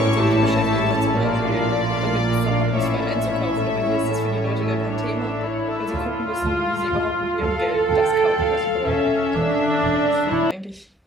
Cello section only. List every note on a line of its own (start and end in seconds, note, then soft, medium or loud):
0.00 1.18 A2 medium
1.18 2.75 A#2 medium
2.74 5.73 A2 medium
5.93 6.01 D2 medium
6.43 6.51 D2 medium
6.92 7.00 D2 medium
7.42 7.50 D2 medium
7.90 7.98 D2 medium
8.38 8.46 D2 medium
8.86 8.94 E2 medium
9.34 9.42 E2 medium
9.82 9.90 E2 medium
10.31 10.39 E2 medium